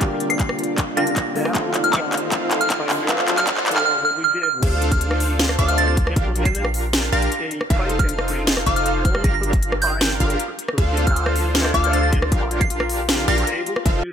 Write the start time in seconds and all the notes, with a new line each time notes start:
Already playing: F4 D5, riser
0.00 D3 G3 A#3 D4 F4 G4 A#4 F5, kick, clap, closed hi-hat
0.20 closed hi-hat
0.30 C7, closed hi-hat
0.39 kick, clap, closed hi-hat
0.49 cross-stick
0.59 closed hi-hat
0.64 closed hi-hat
0.78 kick, clap, closed hi-hat
0.96 D3 G3 A#3 D4 F4 G4 A#4 F5 A#6, closed hi-hat
1.07 closed hi-hat
1.16 kick, clap, closed hi-hat
1.34 D3 G3 A#3 F4, open hi-hat
1.45 cross-stick
1.53 D#3 A3 C4 D#4 F4 A4 C5 D#5 F5, kick, clap, closed hi-hat
1.57 F4
1.74 clap, closed hi-hat
1.84 F6, closed hi-hat
1.93 kick, clap, closed hi-hat
2.13 clap, closed hi-hat
2.17 closed hi-hat
2.30 D#3 A3 C4 D#4 F4 A4 C5 F5, kick, clap, closed hi-hat
2.34 F4
2.51 clap, closed hi-hat
2.61 F6, closed hi-hat
2.70 kick, clap, closed hi-hat
2.89 clap, open hi-hat
3.07 D3 A3 C4 D4 F4 A4 C5 F5, kick, clap, closed hi-hat
3.18 clap
3.28 clap, closed hi-hat
3.38 F6, clap, closed hi-hat
3.45 D3 A3 C4 D4 F4 A4 C5 F5, kick, clap, closed hi-hat
3.57 clap
3.66 clap, closed hi-hat
3.71 closed hi-hat
3.76 F6, clap
3.86 F6
4.05 F6
4.24 F6
4.43 F6
4.62 D2 D4 F4 A4 C5 F5, kick, closed hi-hat, crash
4.82 closed hi-hat
4.92 F6, kick, closed hi-hat
5.01 closed hi-hat
5.11 cross-stick
5.20 open hi-hat
5.39 snare, closed hi-hat
5.49 cross-stick
5.59 D2 D4 F4 A4 C5 F5 D6, kick, closed hi-hat
5.68 F6, closed hi-hat
5.78 A6, closed hi-hat
5.88 A6
5.97 kick, closed hi-hat
6.07 cross-stick
6.16 A#1 D4 F4 G4 A#4 F5, kick, closed hi-hat
6.36 closed hi-hat
6.45 C7, kick, closed hi-hat
6.55 closed hi-hat
6.65 cross-stick
6.74 open hi-hat
6.93 snare, closed hi-hat
7.12 A#1 D4 F4 G4 A#4 F5 A#6, closed hi-hat
7.22 closed hi-hat
7.32 closed hi-hat
7.51 closed hi-hat
7.61 cross-stick
7.70 F1 D#4 F4 A4 C5 F5, kick, closed hi-hat
7.89 closed hi-hat
7.99 F6, kick, closed hi-hat
8.09 closed hi-hat
8.19 cross-stick
8.28 open hi-hat
8.47 snare, closed hi-hat
8.57 cross-stick
8.66 F1 D#4 F4 A4 C5 F5 D6, kick, closed hi-hat
8.76 F6, closed hi-hat
8.86 closed hi-hat
9.05 F6, kick, closed hi-hat
9.15 cross-stick
9.24 G1 D4 F4 G4 A#4 F5 A#6, kick, closed hi-hat
9.34 A#6
9.43 closed hi-hat
9.53 kick, closed hi-hat
9.63 closed hi-hat
9.72 cross-stick
9.82 G6, open hi-hat
10.01 snare, closed hi-hat
10.20 G1 D4 F4 G4 A#4 F5, kick, closed hi-hat
10.30 closed hi-hat
10.39 closed hi-hat
10.59 closed hi-hat
10.68 cross-stick
10.78 D2 D4 F4 A4 C5 F5, kick, closed hi-hat
10.97 F4, closed hi-hat
11.07 C5 F6, kick, closed hi-hat
11.16 closed hi-hat
11.26 A4, cross-stick
11.36 F4, open hi-hat
11.55 F4, snare, closed hi-hat
11.65 C5, cross-stick
11.74 D2 D4 F4 A4 C5 F5 D6, kick, closed hi-hat
11.84 A4 F6, closed hi-hat
11.93 F4 A6, closed hi-hat
12.03 A6
12.13 F4, kick, closed hi-hat
12.22 C5, cross-stick
12.32 A#1 D4 F4 G4 A#4 F5, kick, closed hi-hat
12.42 G4
12.51 F4, closed hi-hat
12.61 C7, kick, closed hi-hat
12.70 F4, closed hi-hat
12.80 A#4, cross-stick
12.89 open hi-hat
12.99 G4
13.09 F4, snare, closed hi-hat
13.28 A#1 D4 F4 G4 A#4 F5 A#6, closed hi-hat
13.38 A#4, closed hi-hat
13.47 closed hi-hat
13.57 G4
13.66 F4, closed hi-hat
13.76 cross-stick
13.86 F1 D#4 F4 A4 C5 F5, kick, closed hi-hat
13.95 C5